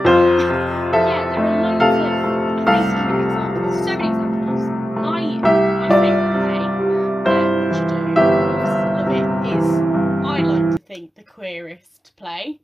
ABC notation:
X:1
M:3/4
L:1/8
Q:1/4=67
K:C
V:1 name="Upright piano"
[Fc]2 [Ae]2 [Af]2 | [Af]4- [Af] z | [Ge] [Fd]3 [Ec]2 | [Ge]4 z2 |]
V:2 name="Upright piano" clef=bass
F,, C, F, A, C, A, | C,, C, F, A, C, A, | C,, G,, C, G, G,, E, | G,,, G,, C, E, G,, E, |]